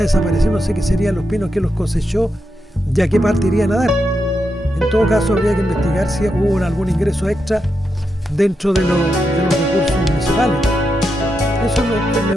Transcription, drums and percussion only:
8.76 kick medium
8.76 crash medium
9.13 closed hi-hat medium
9.51 snare medium
9.51 closed hi-hat medium
9.88 kick medium
9.88 closed hi-hat medium
10.07 kick medium
10.26 closed hi-hat medium
10.63 kick medium
10.63 closed hi-hat medium
11.02 snare loud
11.02 closed hi-hat medium
11.39 closed hi-hat medium
11.76 kick medium
11.76 closed hi-hat medium
12.14 closed hi-hat medium

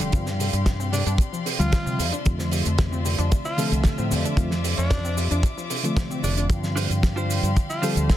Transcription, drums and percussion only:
0.00 closed hi-hat medium
0.00 cabasa soft
0.12 kick loud
0.12 closed hi-hat medium
0.12 cabasa medium
0.26 snare soft
0.26 cabasa soft
0.40 open hi-hat loud
0.40 cabasa medium
0.53 closed hi-hat medium
0.53 cabasa medium
0.66 kick loud
0.66 snare loud
0.66 closed hi-hat medium
0.66 cabasa medium
0.80 cabasa soft
0.93 open hi-hat loud
0.93 cabasa medium
1.06 closed hi-hat medium
1.06 cabasa medium
1.18 kick loud
1.18 closed hi-hat medium
1.18 cabasa medium
1.34 cabasa soft
1.46 open hi-hat loud
1.46 cabasa medium
1.60 closed hi-hat medium
1.60 cabasa soft
1.72 kick loud
1.72 snare loud
1.72 closed hi-hat medium
1.72 cabasa medium
1.87 cabasa soft
1.99 open hi-hat loud
1.99 cabasa medium
2.13 closed hi-hat medium
2.13 cabasa soft
2.25 kick loud
2.25 closed hi-hat medium
2.25 cabasa medium
2.39 snare soft
2.39 cabasa soft
2.51 open hi-hat loud
2.51 cabasa medium
2.65 closed hi-hat medium
2.65 cabasa soft
2.78 kick loud
2.78 snare loud
2.78 closed hi-hat medium
2.78 cabasa medium
2.93 cabasa soft
3.05 open hi-hat loud
3.05 cabasa medium
3.18 closed hi-hat medium
3.18 cabasa soft
3.32 kick loud
3.32 closed hi-hat medium
3.32 cabasa medium
3.45 cabasa soft
3.58 open hi-hat loud
3.58 cabasa medium
3.72 closed hi-hat medium
3.72 cabasa soft
3.84 kick loud
3.84 snare loud
3.84 closed hi-hat medium
3.84 cabasa medium
3.98 cabasa soft
4.11 open hi-hat loud
4.11 cabasa medium
4.25 closed hi-hat medium
4.25 cabasa soft
4.37 kick loud
4.37 closed hi-hat medium
4.37 cabasa medium
4.51 snare soft
4.51 cabasa soft
4.64 open hi-hat loud
4.64 cabasa medium
4.78 closed hi-hat medium
4.78 cabasa soft
4.90 kick loud
4.90 snare loud
4.90 closed hi-hat medium
4.90 cabasa medium
5.05 cabasa soft
5.18 open hi-hat loud
5.18 cabasa medium
5.31 closed hi-hat medium
5.31 cabasa soft
5.43 kick loud
5.43 closed hi-hat medium
5.43 cabasa medium
5.58 cabasa soft
5.70 open hi-hat loud
5.70 cabasa medium
5.84 closed hi-hat medium
5.84 cabasa soft
5.97 kick loud
5.97 snare loud
5.97 closed hi-hat medium
5.97 cabasa medium
6.11 cabasa soft
6.24 open hi-hat loud
6.24 cabasa medium
6.37 closed hi-hat medium
6.37 cabasa soft
6.50 kick loud
6.50 closed hi-hat medium
6.50 cabasa medium
6.64 snare soft
6.64 cabasa soft
6.77 open hi-hat loud
6.77 cabasa medium
6.91 closed hi-hat medium
6.91 cabasa soft
7.03 kick loud
7.03 snare loud
7.03 closed hi-hat medium
7.03 cabasa medium
7.17 cabasa soft
7.30 open hi-hat loud
7.30 cabasa medium
7.43 closed hi-hat medium
7.43 cabasa medium
7.57 kick loud
7.57 closed hi-hat medium
7.57 cabasa medium
7.70 cabasa soft
7.83 open hi-hat loud
7.83 cabasa medium
7.96 closed hi-hat medium
7.96 cabasa medium
8.10 kick loud
8.10 snare loud
8.10 closed hi-hat medium
8.10 cabasa medium

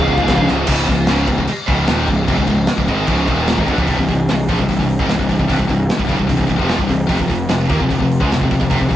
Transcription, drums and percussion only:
0.08 kick medium
0.18 kick medium
0.28 kick medium
0.28 snare loud
0.28 crash medium
0.38 kick medium
0.48 snare medium
0.67 kick loud
0.67 crash loud
0.67 crash medium
0.87 kick medium
0.87 crash medium
1.07 snare loud
1.07 crash medium
1.27 kick medium
1.27 crash medium
1.38 kick medium
1.47 crash medium
1.68 kick loud
1.68 crash medium
1.87 snare loud
1.87 crash medium
2.08 kick medium
2.08 crash medium
2.28 kick loud
2.28 crash medium
2.38 kick medium
2.47 kick medium
2.47 crash medium
2.67 snare loud
2.67 crash medium
2.78 kick loud
2.88 kick medium
2.88 crash medium
3.07 kick loud
3.07 crash medium
3.27 kick loud
3.27 crash medium
3.47 snare loud
3.47 crash medium
3.58 kick loud
3.68 kick medium
3.68 crash medium
3.78 kick medium
3.87 kick medium
3.87 open hi-hat medium
3.99 kick medium
4.08 kick medium
4.08 open hi-hat soft
4.29 snare medium
4.29 open hi-hat medium
4.49 kick medium
4.49 open hi-hat soft
4.59 kick medium
4.69 kick medium
4.69 open hi-hat medium
4.79 kick medium
4.89 open hi-hat soft
4.99 kick medium
5.09 snare medium
5.09 open hi-hat medium
5.19 kick medium
5.29 kick medium
5.29 open hi-hat medium
5.39 kick medium
5.50 kick medium
5.50 open hi-hat medium
5.59 kick medium
5.69 kick medium
5.69 open hi-hat soft
5.90 snare loud
5.90 open hi-hat medium
5.99 kick medium
6.08 kick medium
6.08 open hi-hat soft
6.19 kick medium
6.29 kick medium
6.29 open hi-hat medium
6.39 kick medium
6.49 kick medium
6.49 open hi-hat medium
6.59 kick medium
6.69 snare medium
6.69 open hi-hat medium
6.79 kick medium
6.89 kick medium
6.89 open hi-hat medium
7.09 kick medium
7.09 open hi-hat medium
7.20 kick medium
7.30 kick medium
7.30 open hi-hat medium
7.49 snare loud
7.49 open hi-hat medium
7.70 kick loud
7.70 open hi-hat medium
7.80 kick medium
7.90 kick medium
7.90 open hi-hat medium
8.00 kick medium
8.12 open hi-hat medium
8.21 kick loud
8.32 snare medium
8.32 open hi-hat medium
8.41 kick medium
8.51 kick medium
8.51 open hi-hat medium
8.61 kick medium
8.71 kick medium
8.71 open hi-hat medium
8.81 kick medium
8.91 kick medium
8.91 open hi-hat medium

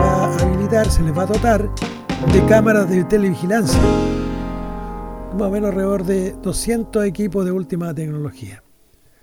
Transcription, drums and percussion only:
0.39 kick medium
0.39 closed hi-hat medium
0.84 kick medium
0.84 closed hi-hat medium
1.34 snare soft
1.34 closed hi-hat medium
1.77 closed hi-hat medium
1.82 snare medium
2.10 snare medium
2.28 kick medium
2.28 snare medium
3.73 kick loud
3.73 crash medium

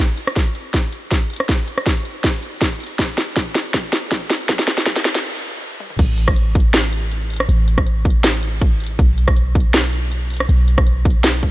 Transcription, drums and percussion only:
0.17 closed hi-hat medium
0.27 cross-stick medium
0.36 kick medium
0.36 snare soft
0.36 closed hi-hat medium
0.55 closed hi-hat medium
0.74 kick loud
0.74 snare medium
0.74 closed hi-hat medium
0.93 closed hi-hat medium
1.11 kick loud
1.11 snare medium
1.11 closed hi-hat medium
1.30 closed hi-hat soft
1.33 closed hi-hat medium
1.36 cross-stick medium
1.36 closed hi-hat medium
1.49 kick medium
1.49 snare medium
1.49 closed hi-hat medium
1.68 closed hi-hat medium
1.78 cross-stick medium
1.86 kick medium
1.86 snare medium
1.86 closed hi-hat medium
2.05 closed hi-hat medium
2.24 kick loud
2.24 snare medium
2.24 closed hi-hat medium
2.43 closed hi-hat medium
2.61 kick medium
2.61 snare medium
2.61 closed hi-hat medium
2.80 closed hi-hat soft
2.84 closed hi-hat medium
2.87 closed hi-hat medium
2.99 kick medium
2.99 snare medium
2.99 closed hi-hat medium
3.18 snare medium
3.18 closed hi-hat medium
3.36 kick loud
3.36 snare medium
3.36 closed hi-hat medium
3.55 snare medium
3.55 closed hi-hat medium
3.74 kick loud
3.74 snare medium
3.74 closed hi-hat medium
3.93 snare medium
3.93 closed hi-hat medium
4.11 kick loud
4.11 snare medium
4.11 closed hi-hat medium
4.30 snare medium
4.30 closed hi-hat soft
4.34 closed hi-hat medium
4.36 closed hi-hat medium
4.49 kick loud
4.49 snare medium
4.49 closed hi-hat medium
4.59 snare medium
4.68 snare medium
4.68 closed hi-hat medium
4.78 snare medium
4.86 kick loud
4.86 snare loud
4.86 closed hi-hat medium
4.96 snare medium
5.05 snare loud
5.05 closed hi-hat medium
5.15 snare medium
5.80 high tom medium
5.90 mid tom medium
5.99 kick loud
5.99 closed hi-hat medium
5.99 crash loud
6.18 closed hi-hat medium
6.28 kick loud
6.28 cross-stick medium
6.36 closed hi-hat medium
6.55 kick loud
6.55 closed hi-hat soft
6.60 closed hi-hat medium
6.74 snare loud
6.74 closed hi-hat medium
6.93 closed hi-hat medium
7.11 closed hi-hat medium
7.30 closed hi-hat soft
7.33 closed hi-hat medium
7.36 cross-stick medium
7.36 closed hi-hat medium
7.49 closed hi-hat medium
7.68 closed hi-hat medium
7.78 kick loud
7.78 cross-stick medium
7.86 closed hi-hat medium
8.05 kick loud
8.05 closed hi-hat soft
8.10 closed hi-hat medium
8.24 snare loud
8.24 closed hi-hat medium
8.43 closed hi-hat medium
8.61 kick loud
8.61 closed hi-hat medium
8.80 closed hi-hat soft
8.84 closed hi-hat medium
8.86 closed hi-hat medium
8.99 kick loud
8.99 closed hi-hat medium
9.18 closed hi-hat medium
9.28 kick loud
9.28 cross-stick medium
9.36 closed hi-hat medium
9.55 kick loud
9.55 closed hi-hat soft
9.60 closed hi-hat medium
9.74 snare loud
9.74 closed hi-hat medium
9.93 closed hi-hat medium
10.12 closed hi-hat medium
10.30 closed hi-hat soft
10.34 closed hi-hat medium
10.37 cross-stick medium
10.37 closed hi-hat medium
10.49 closed hi-hat medium
10.68 closed hi-hat medium
10.78 kick loud
10.78 cross-stick medium
10.87 closed hi-hat medium
11.05 kick loud
11.05 closed hi-hat soft
11.10 closed hi-hat medium
11.24 snare loud
11.24 closed hi-hat medium
11.43 kick medium
11.43 closed hi-hat medium

